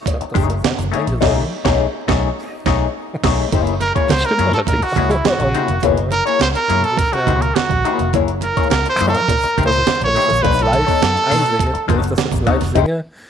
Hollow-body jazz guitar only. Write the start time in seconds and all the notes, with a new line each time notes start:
0.06 muted hollow-body jazz guitar stroke
0.21 muted hollow-body jazz guitar stroke
0.34 A3 D#4 G#4 C#5
0.49 muted hollow-body jazz guitar stroke
0.63 muted hollow-body jazz guitar stroke
0.77 muted hollow-body jazz guitar stroke
0.92 A3 D#4 G#4 C#5
1.07 muted hollow-body jazz guitar stroke
1.21 A3 D#4 G#4 C#5
1.65 A3 D#4 G#4 C#5
2.08 A3 D#4 G#4 C#5
2.66 A3 D#4 G#4 C#5
3.23 A3 D#4 G#4 C#5
3.52 A#3 E4 G#4 C#5
3.82 muted hollow-body jazz guitar stroke
3.95 A#3 E4 G#4 C#5
4.24 muted hollow-body jazz guitar stroke
4.39 A#3 E4 G#4 C#5
4.54 muted hollow-body jazz guitar stroke
4.68 muted hollow-body jazz guitar stroke
4.83 muted hollow-body jazz guitar stroke
4.96 A#3 E4 G#4 C#5
5.11 muted hollow-body jazz guitar stroke
5.25 muted hollow-body jazz guitar stroke
5.40 muted hollow-body jazz guitar stroke
5.54 A#3 E4 G#4 C#5
5.69 muted hollow-body jazz guitar stroke
5.83 A#3 E4 G#4 C#5
6.12 muted hollow-body jazz guitar stroke
6.26 A#3 E4 G#4 C#5
6.55 muted hollow-body jazz guitar stroke
6.69 A#3 E4 G#4 C#5
6.83 muted hollow-body jazz guitar stroke
7.13 muted hollow-body jazz guitar stroke
7.27 A#3 E4 G#4 C#5
7.42 muted hollow-body jazz guitar stroke
7.56 muted hollow-body jazz guitar stroke
7.70 muted hollow-body jazz guitar stroke
7.85 A#3 E4 G#4 C#5
7.99 muted hollow-body jazz guitar stroke
8.14 A#3 E4 G#4 C#5
8.43 muted hollow-body jazz guitar stroke
8.57 A#3 E4 G#4 C#5
8.86 muted hollow-body jazz guitar stroke
9.00 A#3 E4 G#4 C#5
9.15 muted hollow-body jazz guitar stroke
9.29 muted hollow-body jazz guitar stroke
9.44 muted hollow-body jazz guitar stroke
9.58 A#3 E4 G#4 C#5
9.72 muted hollow-body jazz guitar stroke
9.86 muted hollow-body jazz guitar stroke
10.01 muted hollow-body jazz guitar stroke
10.15 A#3 E4 G#4 C#5
10.30 muted hollow-body jazz guitar stroke
10.43 B3 D#4 A4 C#5
10.73 muted hollow-body jazz guitar stroke
10.87 B3 D#4 A4 C#5
11.15 muted hollow-body jazz guitar stroke
11.30 B3 D#4 A4 C#5
11.44 muted hollow-body jazz guitar stroke
11.74 muted hollow-body jazz guitar stroke
11.88 B3 D#4 A4 C#5
12.03 muted hollow-body jazz guitar stroke
12.17 muted hollow-body jazz guitar stroke
12.32 muted hollow-body jazz guitar stroke
12.47 B3 D#4 A4 C#5
12.61 muted hollow-body jazz guitar stroke
12.75 A#3 E4 G#4 C#5